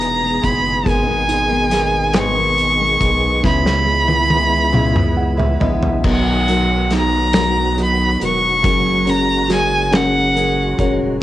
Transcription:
Already playing: sub bass E1, felt piano B2 B3 G#4 B4, tonewheel organ B2 E3 G#3 B3 G#4, steel-string acoustic guitar B3 D#4 G#4, violin A#5
0.01 closed hi-hat
0.21 steel-string acoustic guitar B3 D#4 G#4
0.41 sub bass F#1, steel-string acoustic guitar G#3 B3 D#4 G#4, violin B5, kick, closed hi-hat
0.83 sub bass G#1, steel-string acoustic guitar G#2 D#3 G#3 B3 D#4 A#4, tonewheel organ B2 D#3 B3, felt piano G#3, kick, closed hi-hat
0.88 violin G#5
1.05 steel-string acoustic guitar G#3 B3 D#4 A#4
1.28 felt piano D#4, closed hi-hat
1.48 steel-string acoustic guitar G#3 B3 D#4 A#4
1.69 steel-string acoustic guitar G#3 B3 D#4 A#4, felt piano G#4, snare, closed hi-hat
2.13 steel-string acoustic guitar G#2 D#3 G#3 B3 D#4 A#4, felt piano B4, snare, closed hi-hat
2.17 violin C#6
2.35 steel-string acoustic guitar G#3 B3 D#4 A#4
2.58 closed hi-hat
2.78 steel-string acoustic guitar G#3 B3 D#4 A#4
2.99 sub bass B1, steel-string acoustic guitar G#3 B3 D#4 A#4, kick, closed hi-hat
3.43 sub bass C#2, felt piano C#3, tonewheel organ C#3 E3 B3 E4, steel-string acoustic guitar C#3 G#3 B3 E4 B4, violin B5, kick, snare
3.64 steel-string acoustic guitar B3 E4 B4, snare
3.86 felt piano G#3
4.08 steel-string acoustic guitar B3 E4 B4, high tom
4.30 steel-string acoustic guitar G#3 B3 E4 B4, felt piano E4, high tom
4.72 steel-string acoustic guitar C#3 G#3 B3 E4 B4, felt piano G#4, mid tom
4.93 steel-string acoustic guitar B3 E4 B4, mid tom
5.17 felt piano F#5
5.37 steel-string acoustic guitar B3 E4 B4, felt piano E5, floor tom
5.60 sub bass A#1, steel-string acoustic guitar G#3 B3 E4 B4, felt piano D#5, floor tom
5.83 floor tom
6.03 sub bass B1, felt piano B2, steel-string acoustic guitar B2 D#3 F#3 B3 D#4 A#4, tonewheel organ D#3 F#3 B3 F#4, kick, crash
6.10 violin F#5
6.47 felt piano F#3, steel-string acoustic guitar F#3 B3 D#4 A#4, closed hi-hat
6.90 steel-string acoustic guitar F#3 B3 D#4 A#4, felt piano D#4, snare, closed hi-hat
6.97 violin A#5
7.33 steel-string acoustic guitar B2 D#3 F#3 B3 D#4 A#4, felt piano F#3, snare, closed hi-hat
7.76 steel-string acoustic guitar F#3 B3 D#4, felt piano F#4, closed hi-hat
7.83 violin B5
8.19 sub bass E1, steel-string acoustic guitar F#3 B3 D#4 A#4, felt piano A#4, closed hi-hat
8.25 violin C#6
8.62 sub bass F#1, tonewheel organ C#3 G#3, steel-string acoustic guitar F#3 C#4 G#4 A#4, felt piano F#3, kick, closed hi-hat
9.05 felt piano C#4, steel-string acoustic guitar C#4 G#4 A#4, closed hi-hat
9.09 violin A#5
9.48 steel-string acoustic guitar F#3 C#4 G#4 A#4, felt piano F#4, snare, closed hi-hat
9.53 violin G#5
9.92 steel-string acoustic guitar F#3 C#4 G#4 A#4, felt piano C#4, violin F#5, snare, closed hi-hat
10.35 steel-string acoustic guitar F#3 C#4 G#4 A#4, felt piano A#4, closed hi-hat
10.78 sub bass D#1, steel-string acoustic guitar C#4 G#4 A#4, felt piano C#5, kick, closed hi-hat

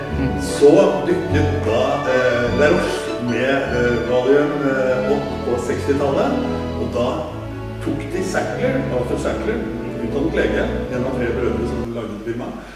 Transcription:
Already playing: french horn section D3, harp D3 D4 C#5, violin section D5
0.01 harp F#4
0.05 tuba D2, double bass section D2, harp A4, viola section B4, cor anglais F#5
0.10 cello section D2, bassoon A3
0.28 french horn section F#3, violin section F#5
0.48 french horn section D3, violin section F#4 A4 D5
0.69 french horn section E3, violin section E5
0.89 french horn section F#3, violin section F#4 A4 F#5, viola section A4
1.08 harp F#2, french horn section E3, violin section E5
1.15 harp D4
1.20 harp F#4
1.24 harp A4
1.28 double bass section F#1, tuba F#1, cello section F#2, french horn section F#3, cor anglais D5, violin section F#5
1.48 french horn section G#3, violin section G#5
1.67 french horn section A3, violin section D4 A4 A5, viola section D5
2.08 french horn section B3, violin section D4 A4 B5
2.27 harp F#2, french horn section C#4, violin section C#6
2.34 harp D4
2.39 harp F#4
2.43 harp A4
2.47 double bass section F#1, tuba F#1, cello section F#2, bassoon A3, french horn section D4, viola section B4, violin section D6
2.87 violin section D4 A4 F#6, french horn section F#4, viola section A4
3.06 french horn section E4, violin section E6
3.27 violin section D4 A4 F#6, french horn section F#4, viola section B4
3.47 harp D3, french horn section G#4, violin section G#6
3.54 harp A3
3.59 harp F#4
3.63 cello section D2, double bass section D2, harp A4, viola section A4, violin section F#6
3.67 tuba D2, french horn section F#4, cor anglais D5
3.87 french horn section D4, violin section D6
4.07 french horn section B3, violin section D4 A4 B5, viola section D5
4.27 french horn section G#3, violin section G#5
4.47 french horn section F#3, violin section D4 A4 F#5
4.67 harp C#3, french horn section G#3, violin section G#5
4.74 harp A3
4.78 harp E4
4.83 harp A4
4.87 cello section C#2, double bass section C#2, tuba C#2, bassoon A3, violin section E4 A4, cor anglais E5, viola section E5
5.07 french horn section A3, violin section A5
5.27 tuba E1, double bass section E1, cello section E2, french horn section F#3, viola section C#5, violin section F#5
5.47 harp F#2, french horn section G#3, violin section G#5
5.54 harp A3
5.58 harp E4
5.63 french horn section A3, harp C#5
5.67 tuba F#1, double bass section F#1, cello section F#2, violin section E4 A4 A5, viola section A4
5.91 harp E2
5.95 harp G#3
6.00 harp E4
6.04 double bass section E1, tuba E1, cello section E2, bassoon G#3, violin section E4 G#4 B5, harp E5
6.08 french horn section B3, viola section G#4
6.50 cor anglais E5
6.70 cor anglais C#5
6.91 cor anglais D5
7.10 cor anglais E5
7.29 double bass section A1, cello section A2, harp A2, french horn section C#4 E4, viola section C#4 E4, violin section C#4 E5, vibraphone E4
7.50 viola section A3 C#4, harp A3, vibraphone F#4, violin section C#5
7.70 viola section C#4 E4, harp E4, violin section E5
7.90 viola section A3 C#4, vibraphone G#4, violin section C#5, harp C#5
8.10 viola section C#4 E4, violin section F#4 E5, harp A4, vibraphone A4
8.30 viola section A3 C#4, violin section C#5, harp C#5
8.49 double bass section C#2, harp C#3, cello section C#3, french horn section A3, viola section C#4 E4, violin section E4 E5, vibraphone B4
8.69 viola section A3 C#4, harp A3, vibraphone A4, violin section C#5
8.89 viola section C#4 E4, harp E4, vibraphone F#4, violin section E5
9.09 viola section A3 C#4, violin section C#5, harp C#5
9.29 viola section C#4 E4, violin section C#4 E5, vibraphone E4, harp A4
9.38 vibraphone D4
9.45 vibraphone E4
9.49 viola section A3 C#4, harp C#5, violin section C#5
9.68 double bass section B1, cello section B2, harp B2, viola section B3 F#4, violin section D4 B4, vibraphone F#4
9.89 harp A3, viola section A3 A4, vibraphone G#4, violin section D5
10.09 violin section B3 B4, viola section B3 F#4, harp F#4
10.28 viola section A3 A4, vibraphone A4, violin section D5, harp D5
10.48 viola section B3 F#4, french horn section D4, harp A4, violin section B4, vibraphone B4
10.68 viola section A3 A4, violin section D5, harp D5
10.88 double bass section D2, cello section D2, harp D3, violin section A3 D5, french horn section B3, viola section D4 F#4, vibraphone C#5
11.07 harp B3, viola section B3 D4, vibraphone B4, violin section F#5
11.28 violin section B3 D5, viola section D4 F#4, harp F#4, vibraphone G#4
11.47 viola section B3 D4, harp B4, violin section F#5
11.67 viola section D4 F#4, harp F#4, vibraphone F#4, violin section D5

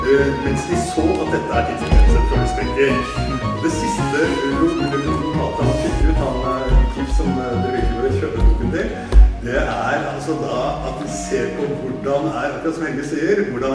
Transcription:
Already playing: harpsichord D#2
0.03 violin section B4 B5, flute B5
0.16 cello section D2, double bass section D2, harpsichord D2 A#3 F4 G#4, viola section G#4, violin section A#4 A#5, flute A#5
0.43 harpsichord D2, double bass section D2, cello section D2, violin section G#4 G#5, viola section G#4, flute G#5
0.70 harpsichord D#2, cello section D#2, double bass section D#2, violin section F4 F5, viola section F#4, flute F5
0.83 violin section F#4 F#5, flute F#5
0.98 cello section D#2, harpsichord D#2, double bass section D#2, viola section F#4, violin section G#4 G#5, flute G#5
1.25 cello section D#2, double bass section D#2, harpsichord D#2 A#3 D#4 F#4, viola section F#4, violin section A#4 A#5, flute A#5
1.53 cello section D#2, double bass section D#2, harpsichord D#2, violin section F#4 F#5, viola section F#4, flute F#5
1.80 harpsichord D#2 A#3 D#4 F#4, cello section D#2, double bass section D#2, viola section F#4, violin section G#4 G#5, flute G#5
2.06 harpsichord D#2, double bass section D#2, cello section D#2, viola section F#4, violin section A#4 A#5, flute A#5
2.33 double bass section B1, cello section B2, harpsichord B2, viola section D#4, violin section F#4 F#5, flute F#5
2.60 double bass section B1, harpsichord B2, cello section B2, viola section D#4, violin section B4 B5, flute B5
2.88 double bass section B1, cello section B2, harpsichord B2 B3 D#4 F#4, viola section D#4, violin section C#5 C#6, flute C#6
3.02 violin section D#5 D#6, flute D#6
3.15 double bass section B1, cello section B2, harpsichord B2, viola section D#4, flute F5, violin section F5 F6
3.29 violin section D#5 D#6, flute D#6
3.42 double bass section G#1, cello section G#2, harpsichord G#2 B3 D#4 G#4, viola section D#4, violin section C#5 C#6, flute C#6
3.56 violin section B4 B5, flute B5
3.70 double bass section G#1, cello section G#2, harpsichord G#2, viola section D#4, violin section A#4 A#5, flute A#5
3.97 double bass section C#2, cello section C#3, harpsichord C#3, viola section F4, violin section G#4 G#5, flute G#5
4.24 double bass section C#2, cello section C#3, harpsichord C#3, viola section F4, violin section B4 B5, flute B5
4.51 double bass section C#2, cello section C#3, harpsichord C#3 C#4 F4 G#4, viola section F4, violin section C#5 C#6, flute C#6
4.65 violin section D#5 D#6, flute D#6
4.78 double bass section C#2, cello section C#3, harpsichord C#3, viola section F4, violin section F5 F6, flute F5
4.91 violin section D#5 D#6, flute D#6
5.05 double bass section D#2, cello section D#3, harpsichord D#3 A#3 D#4 F#4, viola section F#4, violin section C#5 C#6, flute C#6
5.20 violin section B4 B5, flute B5
5.33 double bass section D#2, cello section D#3, harpsichord D#3, viola section F#4, violin section A#4 A#5, flute A#5
5.60 double bass section B1, cello section B2, harpsichord B2, violin section D#4 D#5, viola section F#4, flute D#5
5.86 double bass section B1, cello section B2, harpsichord B2, viola section F#4, violin section G#4 G#5, flute G#5
6.15 double bass section B1, cello section B2, harpsichord B2 B3 D#4 F#4, viola section F#4, violin section A#4 A#5, flute A#5
6.28 violin section B4 B5, flute B5
6.42 double bass section B1, cello section B2, harpsichord B2, viola section F#4, violin section C#5 C#6, flute C#6
6.56 violin section B4 B5, flute B5
6.69 double bass section C#2, cello section C#3, harpsichord C#3 B3 C#4 F4, violin section A#4 A#5, viola section B4, flute A#5
6.96 double bass section C#2, cello section C#3, harpsichord C#3, violin section G#4 G#5, viola section B4, flute G#5
7.24 double bass section F#1, cello section F#2, harpsichord F#2, violin section F#4 F#5, viola section A#4, flute F#5
7.52 double bass section F#1, cello section F#2, harpsichord F#2, viola section A#4
7.80 double bass section F#1, cello section F#2, harpsichord F#2 A#3 C#4 F#4, viola section A#4
8.08 double bass section F#1, cello section F#2, harpsichord F#2, viola section A#4
8.35 double bass section F#1, cello section F#2, harpsichord F#2 A#3 C#4 F#4, viola section A#4, flute A#5
8.62 double bass section F#1, cello section F#2, harpsichord F#2, viola section A#4, flute G#5
8.86 harpsichord A#3 C#4 F#4
8.90 cello section F#2, harpsichord F#2, viola section A#3, violin section F#4 A#4, flute F#5
9.04 flute G#5
9.18 flute F#5
9.32 flute F5
9.45 cello section A#2, harpsichord A#2, viola section F#3, violin section F#4 C#5, flute D#5
9.73 flute C#5
9.95 harpsichord B3 C#4 G#4
9.99 cello section C#3, harpsichord C#3, viola section F3, violin section G#4 C#5, flute F5
10.14 flute F#5
10.26 flute F5
10.50 harpsichord A#3 F#4, violin section F#4, flute D#5
10.54 cello section D#3, harpsichord D#3, viola section F#3, violin section A#4
10.68 flute F5
10.81 flute F#5
11.07 harpsichord D#4, cello section D#4, flute F5
11.35 flute D#5
11.49 flute C#5
11.57 harpsichord G#3 F#4 G#4
11.62 harpsichord D#3, cello section D#3, violin section D#4 G#4, flute C5
12.13 cello section C#3, harpsichord C#4 F4 G#4, flute F5
12.17 harpsichord C#3, viola section G#3, violin section F4 G#4

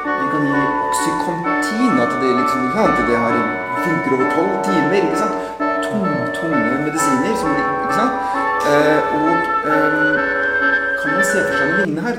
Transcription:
0.04 bassoon D2, french horn D4, oboe F#4, clarinet A5, flute C#6
0.52 french horn D4, oboe F#4, flute B5
0.98 french horn D4, oboe F#4
1.44 bassoon F#2, french horn D4, oboe A4, clarinet F#5, flute C#6
1.88 french horn D4, oboe A4, flute D6
2.37 french horn D4, oboe A4
2.83 bassoon F#2, french horn D4, oboe A4, flute D6
3.07 flute C#6
3.29 french horn D4, oboe A4, flute B5
3.76 french horn D4, oboe A4
4.20 bassoon F#2, french horn D4, oboe A4, flute A5
4.67 french horn D4, oboe A4
5.13 french horn D4, oboe A4, flute A5
5.59 bassoon F#2, french horn D4, oboe A4, clarinet E5
6.04 french horn D4, oboe A4, clarinet D5
6.51 french horn D4, oboe A4, clarinet F#5
6.96 bassoon E2, french horn C#4, oboe A4, clarinet G5, flute B5
7.43 french horn C#4, oboe A4, flute C#6
7.89 french horn C#4, oboe A4, flute D6
8.13 flute B5
8.33 bassoon E2, french horn C#4, oboe A4, clarinet A5, flute C#6
8.59 flute D6
8.80 french horn C#4, oboe A4, flute E6
9.26 french horn C#4, oboe A4
9.71 bassoon E2, french horn C#4, oboe A4, clarinet C#5, flute F#6
10.16 french horn C#4, oboe A4, flute G6
10.61 french horn C#4, oboe A4
11.06 bassoon E2, french horn C#4, oboe A4, flute A6
11.30 flute F#6
11.49 french horn C#4, flute G6
11.53 oboe A4

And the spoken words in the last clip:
Vi kan gi Oxycontin. At det liksom, ikke sant? Det har en, funker over tolv timer. ikke sant? Tung, tunge medisiner som blir Ikke sant? Eh, og eh, kan man se for seg noe lignende her?